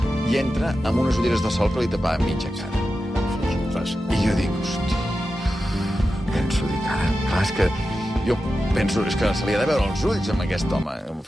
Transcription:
Already playing: string section A4 C6
0.01 fingered electric bass D2, tine electric piano F3 A3 C4 D4 A4, string section D5 D6, kick, closed hi-hat
0.17 closed hi-hat
0.29 closed hi-hat
0.44 fingered electric bass D2, closed hi-hat
0.57 fingered electric bass C2, kick, snare
0.83 fingered electric bass F2, tine electric piano F3 A3 C4 E4 A4, string section C5 E5 C6, open hi-hat
0.97 closed hi-hat
1.10 kick, closed hi-hat
1.26 fingered electric bass E2, closed hi-hat
1.39 closed hi-hat
1.53 fingered electric bass F2, closed hi-hat
1.65 kick, snare
1.81 fingered electric bass F2
1.93 fingered electric bass G1, closed hi-hat
2.07 fingered electric bass F1, closed hi-hat
2.18 fingered electric bass G1, tine electric piano G3 A#3 D4 F4 A#4, string section A#4 G5 A#5 D6, kick, snare, crash
2.72 fingered electric bass G1, tine electric piano G3 A#3 D4 F4 A#4, string section A#4 A#5, kick, snare
3.14 fingered electric bass G1, tine electric piano G3 A#3 D4 F4 A#4, string section A#4 A#5, kick, snare
3.28 string section C5 A5 E6
3.41 fingered electric bass F1, tine electric piano F3 A3 C4 E4 A4, string section A4 A5, kick, snare
4.08 fingered electric bass F1, tine electric piano F3 A3 C4 E4 A4, string section A4 A5, kick, snare, crash
4.36 fingered electric bass G1, tine electric piano F3 G3 A#3 D4 G4, string section F4 A#4 F5 G5 D6, kick, crash
4.52 closed hi-hat
4.64 closed hi-hat
4.79 fingered electric bass C2, closed hi-hat
4.92 fingered electric bass A#1, kick, snare
5.20 open hi-hat
5.33 closed hi-hat
5.46 kick, closed hi-hat
5.61 fingered electric bass G1
5.73 fingered electric bass G2, closed hi-hat
5.87 closed hi-hat
6.00 fingered electric bass G1, kick, snare
6.15 closed hi-hat
6.26 fingered electric bass A1, tine electric piano E3 G3 A3 A#3 G4, string section A4 E5 A5 C6, closed hi-hat
6.35 tine electric piano C4
6.42 closed hi-hat
6.53 kick, closed hi-hat
6.68 closed hi-hat
6.81 closed hi-hat
6.95 fingered electric bass G1, closed hi-hat
7.08 fingered electric bass C2, kick, snare
7.36 snare, open hi-hat
7.49 closed hi-hat
7.62 kick, closed hi-hat
7.78 fingered electric bass A1
7.89 fingered electric bass A2, closed hi-hat
8.04 closed hi-hat
8.16 fingered electric bass A1, kick, snare
8.31 string section A3 A4
8.38 string section A#3 A#4
8.43 fingered electric bass F1, tine electric piano E3 G3 A3 C4 G4, string section C4 C5, closed hi-hat
8.50 string section D4 D5
8.57 string section E4 E5, closed hi-hat
8.63 string section F4 F5
8.70 fingered electric bass G1, tine electric piano F3 G3 A#3 D4 G4, string section G4 A#4 F5 G5 D6, kick, closed hi-hat
8.98 closed hi-hat
9.11 fingered electric bass C2, closed hi-hat
9.24 fingered electric bass A#1, kick, snare
9.52 open hi-hat
9.66 closed hi-hat
9.79 kick, closed hi-hat
9.94 fingered electric bass G1
10.06 fingered electric bass G2, closed hi-hat
10.21 closed hi-hat
10.33 fingered electric bass G1, kick, snare
10.59 fingered electric bass A1, tine electric piano E3 G3 A3 C4 G4, string section A4 E5 A5 C6, closed hi-hat
10.75 closed hi-hat

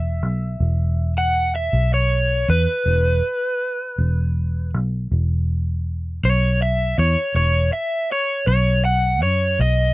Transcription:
Already playing: fingered electric bass E1, overdriven electric guitar E5
0.23 fingered electric bass B1
0.60 fingered electric bass E1
1.18 overdriven electric guitar F#5
1.55 overdriven electric guitar E5
1.73 fingered electric bass B1
1.94 overdriven electric guitar C#5
2.49 fingered electric bass E2, overdriven electric guitar B4
2.86 fingered electric bass E1
3.98 fingered electric bass E1
4.74 fingered electric bass B1
5.12 fingered electric bass E1
6.24 fingered electric bass B1, overdriven electric guitar C#5
6.62 overdriven electric guitar E5
6.98 fingered electric bass E2, overdriven electric guitar C#5
7.34 fingered electric bass E1, overdriven electric guitar C#5
7.73 overdriven electric guitar E5
8.12 overdriven electric guitar C#5
8.47 fingered electric bass B1, overdriven electric guitar C#5
8.85 overdriven electric guitar F#5
9.23 fingered electric bass F#2, overdriven electric guitar C#5
9.59 fingered electric bass B1, overdriven electric guitar D#5

